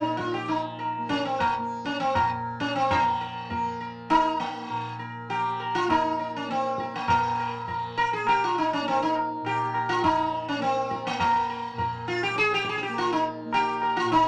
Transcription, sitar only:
0.00 0.17 D#4 medium
0.17 0.32 F4 medium
0.34 0.48 G4 medium
0.48 0.63 D#4 medium
0.79 1.07 A#4 soft
1.09 1.25 C#4 medium
1.25 1.41 C4 medium
1.40 1.54 A#3 medium
1.85 2.00 C#4 medium
2.00 2.14 C4 medium
2.15 2.29 A#3 medium
2.60 2.75 C#4 medium
2.76 2.91 C4 medium
2.91 3.77 A#3 medium
3.21 3.49 A#4 soft
3.50 3.78 A#4 soft
3.81 4.08 A#4 soft
4.10 4.38 D#4 loud
4.40 4.96 A#3 medium
4.99 5.27 A#4 soft
5.30 5.76 G4 medium
5.60 5.88 A#4 soft
5.75 5.90 F4 medium
5.90 6.36 D#4 medium
6.19 6.47 A#4 soft
6.36 6.50 C#4 medium
6.51 6.96 C4 medium
6.80 7.07 A#4 soft
6.96 7.09 A#3 medium
7.10 8.01 A#3 medium
7.39 7.66 A#4 soft
7.68 7.95 A#4 soft
7.97 8.13 A#4 medium
8.13 8.28 G#4 medium
8.29 8.43 G4 loud
8.44 8.58 F4 medium
8.58 8.72 D#4 medium
8.73 8.87 C#4 medium
8.88 9.02 C4 medium
9.02 9.15 D#4 medium
9.46 9.91 G4 medium
9.75 10.02 A#4 soft
9.89 10.03 F4 medium
10.04 10.48 D#4 medium
10.48 10.61 C#4 medium
10.62 11.07 C4 medium
10.90 11.18 A#4 soft
11.07 11.19 A#3 medium
11.20 12.11 A#3 medium
11.50 11.77 A#4 soft
11.78 12.06 A#4 soft
12.08 12.23 F4 medium
12.23 12.37 G4 loud
12.38 12.52 G#4 loud
12.54 12.68 G4 loud
12.69 12.76 G#4 medium
12.78 12.81 G#4 medium
12.83 12.97 G4 medium
12.98 13.12 F4 loud
13.12 13.25 D#4 medium
13.54 13.98 G4 loud
13.83 14.09 A#4 soft
13.97 14.10 F4 medium
14.12 14.28 D#4 loud

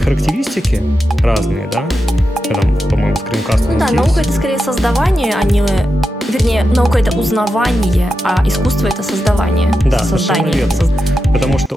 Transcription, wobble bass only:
0.00 0.28 G1 loud
0.65 1.17 D2 medium
1.18 1.35 G1 loud
1.36 1.53 A1 loud
1.90 2.25 A#1 medium
2.62 3.15 G1 loud
3.52 4.05 D2 medium
4.06 4.22 G1 loud
4.24 4.41 A1 loud
4.78 4.97 A#1 loud
4.96 5.12 F1 medium
5.42 5.49 G1 medium
5.49 6.02 G1 loud
6.40 6.92 D2 medium
6.93 7.10 G1 loud
7.11 7.28 A1 loud
7.65 8.00 A#1 loud
8.37 8.90 G1 loud
9.27 9.80 D2 medium
9.81 9.97 G1 loud
9.99 10.15 A1 loud
10.53 10.70 A#1 loud
10.70 10.82 A#1 loud
10.81 11.15 G1 medium
11.24 11.66 G1 loud

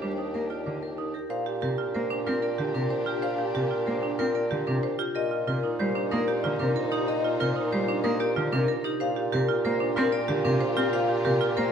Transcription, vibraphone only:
0.02 0.23 C5 medium
0.34 0.55 A#4 medium
0.50 0.71 D5 medium
0.82 1.03 A#4 medium
1.15 1.35 G4 medium
1.30 1.51 F5 medium
1.62 1.83 A#4 medium
1.94 2.15 C5 medium
2.27 2.48 A#4 medium
2.43 2.64 D5 medium
2.75 2.96 A#4 medium
3.07 3.28 G4 medium
3.23 3.44 F5 medium
3.55 3.76 A#4 medium
3.86 4.08 C5 medium
4.19 4.40 A#4 loud
4.35 4.56 D5 medium
4.67 4.88 A#4 medium
4.99 5.20 G4 medium
5.16 5.36 D#5 medium
5.48 5.68 A#4 medium
5.80 6.01 C5 medium
6.11 6.32 A#4 medium
6.28 6.48 D5 medium
6.59 6.81 A#4 medium
6.92 7.13 G4 medium
7.08 7.29 D#5 loud
7.40 7.61 A#4 medium
7.73 7.93 C5 medium
8.04 8.25 A#4 loud
8.20 8.41 D5 medium
8.53 8.73 A#4 loud
8.85 9.05 G4 medium
9.01 9.21 F5 loud
9.33 9.53 A#4 medium
9.65 9.86 C5 medium
9.97 10.18 A#4 loud
10.12 10.33 D5 medium
10.45 10.66 A#4 medium
10.77 10.98 G4 medium
10.93 11.14 F5 loud
11.25 11.46 A#4 medium
11.57 11.71 C5 medium

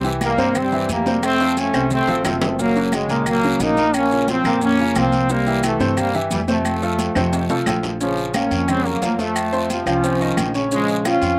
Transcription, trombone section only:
0.23 0.54 G3 medium
0.23 0.54 A#3 loud
0.57 0.90 G3 medium
0.57 0.90 C4 loud
0.91 1.22 G3 medium
0.91 1.22 A#3 medium
1.25 1.55 A3 medium
1.25 1.56 C4 loud
1.58 1.91 A3 medium
1.58 1.92 C#4 loud
1.92 2.23 A3 medium
1.92 2.23 C4 loud
2.25 2.56 A3 medium
2.25 2.57 C4 medium
2.59 2.90 F#3 medium
2.59 2.91 A#3 loud
2.94 3.27 C#3 medium
2.94 3.27 G#3 medium
3.27 3.58 F#3 medium
3.27 3.59 A#3 loud
3.61 3.94 A#3 medium
3.61 3.95 D#4 loud
3.95 4.28 A#3 medium
3.95 4.29 C#4 loud
4.30 4.60 F3 medium
4.30 4.61 C4 loud
4.63 4.94 A#3 medium
4.63 4.94 C#4 loud
4.96 5.30 F3 medium
4.96 5.30 C4 loud
5.31 5.64 G3 medium
5.31 5.64 A#3 loud
5.64 5.95 E3 medium
5.64 5.95 A3 medium
5.98 6.15 G3 medium
5.98 6.15 A#3 medium
6.33 6.40 E3 medium
6.33 6.40 G3 medium
6.50 7.63 F3 medium
6.50 7.64 A3 medium
8.01 8.33 C#3 medium
8.01 8.32 F3 medium
8.35 8.69 A#3 medium
8.35 8.69 C#4 medium
8.69 8.86 G#3 medium
8.69 8.86 C4 loud
8.85 9.20 F#3 medium
8.85 9.19 A#3 medium
9.20 9.70 F3 medium
9.20 9.70 A3 loud
9.71 9.86 C3 medium
9.71 9.86 F3 medium
9.88 10.51 F3 loud
9.88 10.51 C#4 medium
10.73 11.04 F3 medium
10.73 11.04 G#3 loud
11.06 11.38 C#4 medium
11.06 11.38 F4 loud

